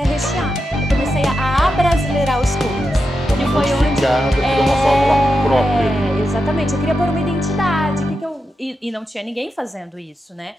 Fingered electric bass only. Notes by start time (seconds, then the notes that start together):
0.04 A#1
0.38 G1
0.55 muted fingered electric bass stroke
0.71 G1
0.90 G1
1.05 G1
1.21 G1
1.58 F1
1.74 G1
1.92 G1
2.08 G1
2.44 G1
2.75 G1
2.94 F1
3.29 G1
3.61 A#1
3.80 G1
3.94 C#2
4.32 C2
4.64 G1